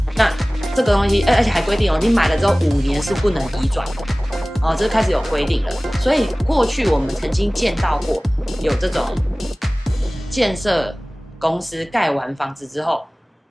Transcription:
Already playing: F3 A#3 D#4
0.07 D#1
0.17 kick, snare, closed hi-hat, open hi-hat, ride, cabasa
0.30 closed hi-hat, cabasa
0.40 F1, kick, clap, closed hi-hat, cabasa
0.53 snare
0.63 C4 F4 C5 F5, closed hi-hat, open hi-hat, ride, cabasa
0.76 closed hi-hat, cabasa
0.86 kick, closed hi-hat, cabasa
0.99 D#1
1.09 open hi-hat, ride, cabasa
1.22 C4 F4 C5 F5, snare, closed hi-hat, cabasa
1.32 F1, kick, snare, clap, closed hi-hat, cabasa
1.46 closed hi-hat
1.55 D#1, cross-stick, snare, clap, closed hi-hat, open hi-hat, ride, cabasa
1.62 snare, closed hi-hat
1.69 cross-stick, snare, closed hi-hat, cabasa
1.74 snare, closed hi-hat
1.79 F1, kick, closed hi-hat, cabasa
2.01 F1, snare, closed hi-hat, open hi-hat, ride, cabasa
2.15 snare, closed hi-hat, cabasa
2.24 C4 F4 C5 G5, kick, snare, clap, closed hi-hat, cabasa
2.38 F1, snare
2.48 F2 C4 F4 C5 G5, closed hi-hat, open hi-hat, ride, cabasa
2.61 snare, closed hi-hat, cabasa
2.71 F1, kick, closed hi-hat, crash, impact
2.94 closed hi-hat, open hi-hat
3.07 C4 F4 C5 F5, snare, closed hi-hat
3.17 D#1, kick, snare, clap, closed hi-hat
3.40 closed hi-hat, open hi-hat
3.53 F1, cross-stick, snare, closed hi-hat
3.63 kick, closed hi-hat
3.76 D#1
3.86 closed hi-hat, open hi-hat
3.99 closed hi-hat
4.09 F1, kick, snare, clap, closed hi-hat
4.23 snare
4.32 C4 F4 C5 F5, closed hi-hat, open hi-hat
4.46 closed hi-hat
4.55 kick, closed hi-hat
4.69 D#1
4.78 open hi-hat
4.92 C4 F4 C5 F5, snare, closed hi-hat
5.01 F1, kick, snare, clap, closed hi-hat
5.14 closed hi-hat
5.25 D#1, cross-stick, clap, closed hi-hat, open hi-hat
5.38 cross-stick, closed hi-hat
5.47 F1, kick, closed hi-hat
5.71 closed hi-hat, open hi-hat
5.84 F1 C4 F4 C5 F5, snare, closed hi-hat
5.94 C4 F4 C5 F5, kick, snare, clap, closed hi-hat
6.07 F1, closed hi-hat
6.17 C4 F4 C5 D#5, closed hi-hat, open hi-hat
6.30 closed hi-hat
6.40 F1, kick, closed hi-hat
6.63 open hi-hat
6.76 closed hi-hat
6.86 D#1, kick, clap, closed hi-hat
7.09 open hi-hat
7.22 F1, cross-stick, closed hi-hat
7.32 kick, closed hi-hat
7.46 D#1
7.55 open hi-hat
7.69 closed hi-hat
7.78 F1, kick, clap, closed hi-hat
8.02 open hi-hat
8.15 closed hi-hat
8.25 kick, closed hi-hat
8.38 D#1
8.48 open hi-hat
8.61 closed hi-hat
8.71 F1, kick, clap, closed hi-hat
8.94 D#1, cross-stick, clap, open hi-hat
9.07 cross-stick, closed hi-hat
9.17 F1, kick, closed hi-hat
9.30 F1
9.40 open hi-hat
9.53 closed hi-hat
9.63 kick, clap, closed hi-hat
9.86 F1, kick, crash, impact

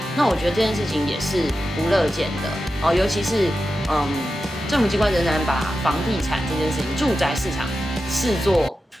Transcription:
Already playing: C3 E3 G3 C4 D4
0.02 G4, open hi-hat
0.30 G1 G2 D3 G3, kick, open hi-hat
0.60 A#3, open hi-hat
0.90 D4, snare, open hi-hat
1.20 G1 G3, open hi-hat
1.49 G1 G2 D3 G3 A#3, kick, open hi-hat
1.79 D4, open hi-hat
2.08 A#3, snare, open hi-hat
2.37 G4, open hi-hat
2.53 snare
2.66 G1 G2 D3 G3, kick, open hi-hat
2.96 A#3, kick, open hi-hat
3.25 D4, snare, open hi-hat
3.54 G3, open hi-hat
3.84 G2 D3 G3 A#3, kick, open hi-hat
4.01 snare
4.14 D4, open hi-hat
4.43 D2 A#3, snare, open hi-hat
4.73 C2 G4, open hi-hat
4.89 snare
5.01 C2 C3 G3 C4, kick, open hi-hat
5.32 C4, open hi-hat
5.61 D4, snare, open hi-hat
5.90 C2 C3 E3 G3 C4, open hi-hat
6.18 C2 C3 G3 C4, kick, open hi-hat
6.22 C4
6.36 snare
6.50 D4, open hi-hat
6.78 C3 G3 C4, snare, open hi-hat
7.08 G4, open hi-hat
7.36 C2 C3 G3 C4, kick, open hi-hat
7.40 C4
7.67 C4, open hi-hat
7.96 D4, snare, open hi-hat
8.25 C3 E3 G3 C4, open hi-hat
8.54 C3 G3 C4, kick, open hi-hat

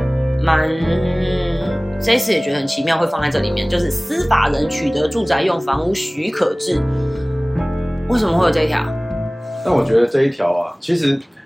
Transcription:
Already playing: C2 C3 A#3
0.00 E4 C5 D5
0.67 B4
0.80 F1 F3 D#4 G#4 A4
0.85 C#5
1.26 A4
1.51 D5
1.61 G3 F4
1.65 G1 A4 A#4
1.71 C5
2.10 E5
2.95 D5
3.19 F1
3.33 G1 G3 F4 G4 C5
3.38 A#3
3.79 A4
4.19 F1 A#4
4.58 D2 D3 C4
4.64 E4 F#4 C5
5.06 A4
5.48 F#4
5.73 A#1
6.33 A4
6.71 C2 C3 A#3 D4
6.76 E4
7.15 C2
7.55 F1 F3 C#4 D#4 G#5
7.60 A4
8.26 G#1
8.38 A#1 A#2 A3
8.43 D4 E4
8.48 C5
8.87 E5
9.10 A1
9.69 F1 D5

